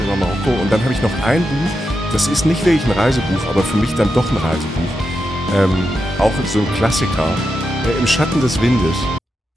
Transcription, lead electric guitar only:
0, 0, Header, 1, 2, 480
1, 0, Start_track
1, 0, Tempo, 475436
1, 1200, Time_signature, 4, 2, 24, 8
1, 9272, End_track
2, 0, Start_track
2, 0, Title_t, "Lead electric guitar"
2, 0, Program_c, 0, 29
2, 0, Note_on_c, 0, 81, 93
2, 221, Note_on_c, 0, 76, 97
2, 239, Note_off_c, 0, 81, 0
2, 444, Note_on_c, 0, 79, 91
2, 478, Note_off_c, 0, 76, 0
2, 689, Note_off_c, 0, 79, 0
2, 693, Note_on_c, 0, 81, 106
2, 1146, Note_off_c, 0, 81, 0
2, 1150, Note_on_c, 0, 80, 92
2, 1896, Note_on_c, 0, 75, 68
2, 1920, Note_off_c, 0, 80, 0
2, 2239, Note_off_c, 0, 75, 0
2, 2239, Note_on_c, 0, 74, 68
2, 2356, Note_off_c, 0, 74, 0
2, 2676, Note_on_c, 0, 80, 106
2, 2885, Note_off_c, 0, 80, 0
2, 2905, Note_on_c, 0, 82, 86
2, 3142, Note_off_c, 0, 82, 0
2, 3153, Note_on_c, 0, 79, 100
2, 3364, Note_off_c, 0, 79, 0
2, 3392, Note_on_c, 0, 74, 79
2, 3626, Note_off_c, 0, 74, 0
2, 3658, Note_on_c, 0, 75, 81
2, 3879, Note_off_c, 0, 75, 0
2, 3890, Note_on_c, 0, 75, 74
2, 4549, Note_off_c, 0, 75, 0
2, 5046, Note_on_c, 0, 72, 82
2, 5788, Note_off_c, 0, 72, 0
2, 5795, Note_on_c, 0, 77, 94
2, 6022, Note_on_c, 0, 79, 99
2, 6027, Note_off_c, 0, 77, 0
2, 6460, Note_off_c, 0, 79, 0
2, 6510, Note_on_c, 0, 83, 106
2, 6754, Note_on_c, 0, 74, 82
2, 6944, Note_off_c, 0, 83, 0
2, 7223, Note_off_c, 0, 74, 0
2, 7228, Note_on_c, 0, 76, 94
2, 7450, Note_off_c, 0, 76, 0
2, 7462, Note_on_c, 0, 76, 98
2, 7676, Note_off_c, 0, 76, 0
2, 7709, Note_on_c, 0, 79, 106
2, 7938, Note_on_c, 0, 76, 111
2, 7941, Note_off_c, 0, 79, 0
2, 8152, Note_off_c, 0, 76, 0
2, 8175, Note_on_c, 0, 76, 108
2, 8403, Note_off_c, 0, 76, 0
2, 8407, Note_on_c, 0, 74, 113
2, 8471, Note_off_c, 0, 74, 0
2, 8669, Note_on_c, 0, 72, 75
2, 9272, Note_off_c, 0, 72, 0
2, 9272, End_track
0, 0, End_of_file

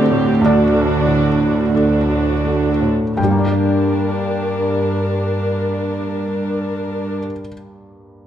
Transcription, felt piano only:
0, 0, Header, 1, 2, 480
1, 0, Start_track
1, 0, Key_signature, -2, "minor"
1, 0, Tempo, 1298701
1, 651, Tempo, 1398601
1, 1137, Time_signature, 4, 2, 24, 8
1, 2884, End_track
2, 0, Start_track
2, 0, Title_t, "Felt piano"
2, 0, Program_c, 0, 0
2, 0, Control_c, 0, 64, 127
2, 0, Note_on_c, 0, 38, 46
2, 0, Note_on_c, 0, 45, 35
2, 0, Note_on_c, 0, 57, 39
2, 0, Note_on_c, 0, 62, 40
2, 0, Note_on_c, 0, 69, 40
2, 0, Note_on_c, 0, 74, 69
2, 0, Note_on_c, 0, 78, 72
2, 40, Note_off_c, 0, 45, 0
2, 40, Note_on_c, 0, 45, 35
2, 114, Note_off_c, 0, 57, 0
2, 147, Note_off_c, 0, 38, 0
2, 150, Note_off_c, 0, 74, 0
2, 153, Note_on_c, 0, 38, 42
2, 169, Note_on_c, 0, 74, 57
2, 229, Note_off_c, 0, 45, 0
2, 268, Note_on_c, 0, 57, 31
2, 390, Note_on_c, 0, 45, 32
2, 469, Note_off_c, 0, 57, 0
2, 517, Note_off_c, 0, 62, 0
2, 517, Note_on_c, 0, 62, 32
2, 594, Note_off_c, 0, 45, 0
2, 639, Note_off_c, 0, 74, 0
2, 645, Note_off_c, 0, 69, 0
2, 645, Note_on_c, 0, 69, 32
2, 719, Note_off_c, 0, 62, 0
2, 767, Note_on_c, 0, 62, 32
2, 841, Note_off_c, 0, 69, 0
2, 887, Note_on_c, 0, 57, 27
2, 966, Note_off_c, 0, 62, 0
2, 1012, Note_on_c, 0, 45, 23
2, 1086, Note_off_c, 0, 57, 0
2, 1119, Note_off_c, 0, 38, 0
2, 1134, Note_off_c, 0, 45, 0
2, 1134, Note_on_c, 0, 43, 30
2, 1136, Note_on_c, 0, 79, 40
2, 1146, Control_c, 0, 64, 0
2, 1147, Note_off_c, 0, 78, 0
2, 1158, Note_on_c, 0, 55, 30
2, 1181, Note_on_c, 0, 58, 29
2, 1207, Note_on_c, 0, 62, 29
2, 1222, Control_c, 0, 64, 127
2, 1231, Note_on_c, 0, 67, 27
2, 1254, Note_on_c, 0, 74, 30
2, 2511, Note_off_c, 0, 43, 0
2, 2513, Note_off_c, 0, 79, 0
2, 2535, Note_off_c, 0, 55, 0
2, 2559, Note_off_c, 0, 58, 0
2, 2585, Note_off_c, 0, 62, 0
2, 2608, Note_off_c, 0, 67, 0
2, 2631, Note_off_c, 0, 74, 0
2, 2884, End_track
0, 0, End_of_file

